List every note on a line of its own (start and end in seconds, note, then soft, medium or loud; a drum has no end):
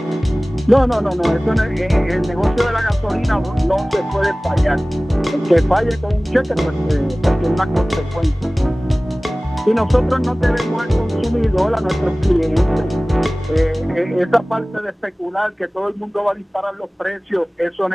0.00 0.58 E3 medium
0.00 0.59 A3 medium
0.00 0.58 D4 medium
0.00 0.59 F#4 loud
0.12 cross-stick soft
0.12 closed hi-hat soft
0.23 0.58 F#1 medium
0.23 kick medium
0.23 closed hi-hat medium
0.43 closed hi-hat soft
0.58 1.20 D2 medium
0.58 closed hi-hat medium
0.77 kick medium
0.91 1.22 E3 medium
0.91 1.23 A3 medium
0.91 1.24 D4 medium
0.91 1.25 F#4 medium
0.91 closed hi-hat medium
1.11 closed hi-hat soft
1.23 1.55 D2 medium
1.23 1.79 E3 medium
1.23 1.79 A3 medium
1.23 1.80 D4 medium
1.23 1.32 E4 medium
1.23 cross-stick medium
1.23 closed hi-hat medium
1.32 1.83 F#4 medium
1.56 1.87 G#1 medium
1.56 kick medium
1.56 closed hi-hat medium
1.77 closed hi-hat soft
1.90 2.39 G1 medium
1.90 2.31 E3 medium
1.90 2.32 A3 medium
1.90 2.32 D4 medium
1.90 2.33 F#4 medium
1.90 kick loud
1.90 closed hi-hat medium
2.10 closed hi-hat soft
2.24 closed hi-hat medium
2.43 2.57 E3 medium
2.43 2.58 A3 medium
2.43 2.58 D4 medium
2.43 2.59 F#4 medium
2.43 kick medium
2.43 closed hi-hat soft
2.58 2.88 F#1 medium
2.58 cross-stick loud
2.58 closed hi-hat medium
2.78 cross-stick soft
2.78 closed hi-hat soft
2.90 3.21 F#1 medium
2.90 3.08 D5 medium
2.90 kick medium
2.90 closed hi-hat medium
3.09 3.23 F#3 medium
3.09 3.23 A#3 medium
3.09 3.24 C#4 medium
3.09 3.24 E4 medium
3.09 3.23 F#5 medium
3.09 closed hi-hat soft
3.23 3.87 B1 medium
3.23 4.31 C#3 medium
3.23 4.31 F#3 medium
3.23 4.32 B3 medium
3.23 3.32 C#4 medium
3.23 3.42 D#5 medium
3.23 kick medium
3.23 closed hi-hat medium
3.32 4.36 D#4 medium
3.43 3.74 F#5 medium
3.43 closed hi-hat soft
3.57 kick medium
3.57 closed hi-hat medium
3.77 3.90 G5 medium
3.77 closed hi-hat soft
3.90 4.08 A5 medium
3.90 muted fingered electric bass stroke soft
3.90 cross-stick medium
3.90 closed hi-hat medium
4.09 4.23 C#2 medium
4.09 4.23 B5 medium
4.09 closed hi-hat soft
4.23 4.54 A5 medium
4.23 closed hi-hat medium
4.44 4.56 F2 medium
4.44 cross-stick soft
4.44 closed hi-hat soft
4.56 5.06 E1 medium
4.56 4.97 E3 loud
4.56 4.97 A3 medium
4.56 4.98 D4 medium
4.56 4.99 F#4 loud
4.56 kick loud
4.56 closed hi-hat medium
4.78 closed hi-hat soft
4.92 closed hi-hat medium
5.09 5.90 E3 medium
5.09 5.90 A3 medium
5.09 5.91 D4 medium
5.09 5.92 G4 medium
5.09 kick medium
5.09 closed hi-hat soft
5.24 cross-stick loud
5.24 closed hi-hat medium
5.45 cross-stick soft
5.45 closed hi-hat soft
5.56 5.92 F#1 medium
5.56 kick medium
5.56 closed hi-hat medium
5.76 closed hi-hat soft
5.91 6.54 D2 medium
5.91 closed hi-hat medium
6.11 kick medium
6.23 6.55 E3 medium
6.23 6.56 A3 medium
6.23 6.57 D4 medium
6.23 6.58 F#4 medium
6.23 closed hi-hat medium
6.45 closed hi-hat soft
6.56 6.88 D2 medium
6.56 7.12 E3 medium
6.56 7.12 A3 medium
6.56 7.13 D4 medium
6.56 6.65 F4 medium
6.56 cross-stick loud
6.56 closed hi-hat medium
6.66 7.16 F#4 medium
6.90 7.20 G#1 medium
6.90 kick medium
6.90 closed hi-hat medium
7.10 closed hi-hat soft
7.24 7.72 G1 medium
7.24 7.64 E3 medium
7.24 7.65 A3 medium
7.24 7.65 D4 medium
7.24 7.66 F#4 loud
7.24 kick loud
7.24 closed hi-hat medium
7.44 closed hi-hat soft
7.57 closed hi-hat soft
7.75 7.90 E3 medium
7.75 7.90 A3 medium
7.75 7.90 D4 medium
7.75 7.91 A4 medium
7.75 kick medium
7.75 closed hi-hat soft
7.90 8.21 F#1 medium
7.90 cross-stick loud
7.90 closed hi-hat medium
8.11 cross-stick soft
8.11 closed hi-hat soft
8.23 8.54 F#1 medium
8.23 kick medium
8.23 closed hi-hat medium
8.41 8.56 F#3 medium
8.41 8.57 A#3 medium
8.41 8.57 C#4 medium
8.41 8.58 E4 medium
8.41 closed hi-hat soft
8.56 9.20 B1 medium
8.56 9.64 C#3 medium
8.56 9.65 F#3 medium
8.56 9.65 B3 medium
8.56 8.65 C#4 medium
8.56 kick medium
8.56 closed hi-hat medium
8.66 9.69 D#4 medium
8.90 9.22 D#5 medium
8.90 kick medium
8.90 closed hi-hat medium
9.11 closed hi-hat soft
9.23 9.42 F#5 medium
9.23 muted fingered electric bass stroke soft
9.23 cross-stick loud
9.23 closed hi-hat medium
9.43 9.56 C#2 medium
9.43 9.56 A5 medium
9.57 9.88 B5 medium
9.57 closed hi-hat medium
9.77 9.90 F2 medium
9.77 closed hi-hat soft
9.89 10.39 E2 medium
9.89 10.30 E3 medium
9.89 10.31 A3 medium
9.89 10.31 D4 medium
9.89 10.32 F#4 medium
9.89 kick loud
9.89 closed hi-hat medium
10.10 closed hi-hat soft
10.24 closed hi-hat soft
10.41 11.22 E3 medium
10.41 11.23 A3 medium
10.41 10.57 D4 medium
10.41 10.49 G4 medium
10.41 kick medium
10.41 closed hi-hat soft
10.50 10.56 A4 medium
10.57 cross-stick loud
10.57 closed hi-hat medium
10.77 10.90 F#4 medium
10.77 10.90 B4 medium
10.77 cross-stick soft
10.77 closed hi-hat soft
10.90 11.21 F#2 medium
10.90 11.09 E4 medium
10.90 11.09 A4 medium
10.90 kick medium
10.90 closed hi-hat medium
11.09 11.42 D4 soft
11.09 11.41 G4 medium
11.09 closed hi-hat soft
11.24 11.87 D2 medium
11.24 closed hi-hat medium
11.44 kick medium
11.56 11.89 E3 medium
11.56 11.90 A3 medium
11.56 11.91 D4 medium
11.56 11.91 F#4 medium
11.56 closed hi-hat medium
11.77 closed hi-hat soft
11.89 12.22 D2 medium
11.89 12.45 E3 medium
11.89 12.46 A3 medium
11.89 12.46 D4 medium
11.89 12.47 F#4 medium
11.89 cross-stick loud
11.89 closed hi-hat medium
12.23 12.54 G#1 medium
12.23 kick medium
12.23 closed hi-hat medium
12.43 closed hi-hat soft
12.56 13.06 G1 medium
12.56 12.97 E3 medium
12.56 12.98 A3 medium
12.56 12.98 D4 medium
12.56 12.99 F#4 loud
12.56 kick loud
12.56 closed hi-hat medium
12.77 closed hi-hat soft
12.90 closed hi-hat soft
13.08 13.23 E3 medium
13.08 13.23 A3 medium
13.08 13.24 D4 medium
13.08 13.24 F#4 medium
13.08 kick medium
13.08 closed hi-hat soft
13.23 13.54 F#1 medium
13.23 cross-stick loud
13.23 closed hi-hat medium
13.44 cross-stick soft
13.44 closed hi-hat soft
13.56 13.87 F#1 medium
13.56 kick medium
13.56 closed hi-hat medium
13.75 13.89 F#3 medium
13.75 13.90 A#3 medium
13.75 13.91 C#4 medium
13.75 13.91 E4 medium
13.75 closed hi-hat soft
13.88 14.79 C#3 medium
13.88 14.79 F#3 medium
13.88 14.79 B3 medium
13.88 14.58 D#4 medium
14.58 14.76 D#4 soft
14.58 14.76 A4 medium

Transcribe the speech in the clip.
No, no, no, no, eso eh, eh, el negocio de la gasolina no, se puede fallar. El que falle con un cheque, pues, eh, pues, tiene una consecuencia. Y nosotros no debemos al consumidor, a nuestros clientes, esa parte de especular que todo el mundo va a disparar los precios, eso no